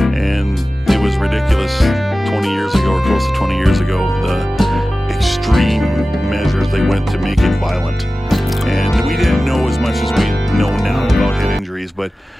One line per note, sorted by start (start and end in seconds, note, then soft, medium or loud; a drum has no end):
0.00 0.83 C2 medium
0.00 0.12 C3 medium
0.00 3.62 E3 medium
0.00 0.13 G3 medium
0.00 0.13 A#3 medium
0.00 3.62 A#3 medium
0.00 3.62 C4 medium
0.00 0.13 E4 medium
0.00 3.62 G4 medium
0.57 closed hi-hat medium
0.86 1.77 C2 medium
0.86 1.06 G3 soft
0.86 1.06 A#3 soft
0.86 0.95 C4 medium
0.86 1.05 E4 soft
0.86 0.96 E4 medium
0.86 1.23 G4 medium
0.86 snare medium
0.86 closed hi-hat medium
1.22 1.53 D4 medium
1.49 1.85 C4 medium
1.49 kick medium
1.49 closed hi-hat medium
1.79 2.69 G2 medium
1.79 1.98 C3 medium
1.79 1.99 G3 medium
1.79 1.99 A#3 medium
1.79 2.15 D4 medium
1.79 1.99 E4 medium
1.79 kick loud
1.79 closed hi-hat medium
2.11 2.31 G3 soft
2.11 2.30 A#3 soft
2.11 2.30 E4 soft
2.11 2.42 G4 medium
2.42 2.77 A#4 medium
2.42 closed hi-hat medium
2.73 3.62 C2 medium
2.73 2.93 G3 soft
2.73 2.92 A#3 soft
2.73 2.92 E4 soft
2.73 3.65 C5 medium
2.73 snare medium
2.73 closed hi-hat medium
3.03 3.22 C3 medium
3.03 3.22 G3 medium
3.03 3.23 A#3 medium
3.03 3.23 E4 medium
3.35 closed hi-hat medium
3.65 4.55 G1 medium
3.65 3.84 G2 medium
3.65 7.33 F3 medium
3.65 3.84 F3 medium
3.65 7.33 B3 medium
3.65 3.84 B3 medium
3.65 7.33 D4 medium
3.65 3.85 D4 medium
3.65 7.33 G4 medium
3.65 3.96 D5 medium
3.65 kick loud
3.65 closed hi-hat medium
3.97 4.27 A#4 medium
4.27 4.59 G4 medium
4.27 closed hi-hat medium
4.58 5.48 G1 medium
4.58 4.78 F3 soft
4.58 4.78 B3 soft
4.58 4.77 D4 soft
4.58 4.89 A#4 medium
4.58 snare loud
4.58 closed hi-hat medium
4.91 5.21 G4 medium
5.20 5.52 F4 medium
5.20 kick medium
5.20 snare soft
5.20 closed hi-hat medium
5.51 6.40 D2 medium
5.51 5.70 G2 medium
5.51 5.70 F3 medium
5.51 5.70 B3 medium
5.51 5.71 D4 medium
5.51 7.19 D4 medium
5.51 kick loud
5.51 snare medium
5.68 snare soft
5.80 6.02 F3 soft
5.80 6.01 B3 medium
5.80 6.00 D4 medium
5.98 high tom medium
6.13 high tom medium
6.44 7.34 G1 medium
6.44 6.64 F3 soft
6.44 6.64 B3 soft
6.44 6.63 D4 soft
6.44 mid tom medium
6.61 mid tom medium
6.75 6.94 G2 medium
6.75 6.94 F3 medium
6.75 6.95 B3 medium
6.75 6.95 D4 medium
6.91 floor tom medium
7.07 floor tom medium
7.22 floor tom medium
7.37 8.26 G1 medium
7.37 7.56 G2 medium
7.37 7.56 F3 medium
7.37 11.05 A3 soft
7.37 11.06 B3 soft
7.37 7.56 B3 medium
7.37 7.57 D4 medium
7.37 11.06 F4 soft
7.37 kick medium
7.37 ride medium
7.69 ride medium
8.00 ride medium
8.30 9.20 G1 medium
8.30 8.50 F3 soft
8.30 8.49 B3 soft
8.30 8.49 D4 soft
8.30 8.62 G4 medium
8.30 snare loud
8.30 ride medium
8.62 8.92 D4 medium
8.62 ride medium
8.92 9.23 A#3 medium
8.92 kick medium
8.92 snare soft
8.92 ride medium
9.19 9.41 G2 medium
9.19 9.42 F3 medium
9.19 9.23 F#4 medium
9.23 10.12 D2 medium
9.23 9.42 B3 medium
9.23 9.42 D4 medium
9.23 9.54 G4 medium
9.23 kick loud
9.23 ride medium
9.53 9.74 F3 soft
9.53 9.73 B3 soft
9.53 9.72 D4 soft
9.53 9.85 D4 medium
9.53 ride medium
9.86 10.16 A#3 medium
9.86 ride medium
10.13 11.05 G1 medium
10.13 10.35 B3 soft
10.13 10.35 D4 soft
10.13 10.17 F#4 medium
10.13 10.47 G4 medium
10.13 ride medium
10.18 10.36 F3 soft
10.18 snare loud
10.47 10.66 G2 medium
10.47 10.66 F3 medium
10.47 10.67 B3 medium
10.47 10.78 D4 medium
10.47 10.67 D4 medium
10.47 ride medium
10.78 11.09 A#3 medium
10.78 ride medium
11.07 11.59 G1 medium
11.07 11.27 G2 medium
11.07 11.28 F3 medium
11.07 11.59 A3 soft
11.07 11.59 B3 soft
11.07 11.28 B3 medium
11.07 11.29 D4 medium
11.07 11.59 F4 medium
11.07 11.40 G4 medium
11.07 kick loud
11.07 ride medium
11.40 11.59 D4 medium
11.40 ride medium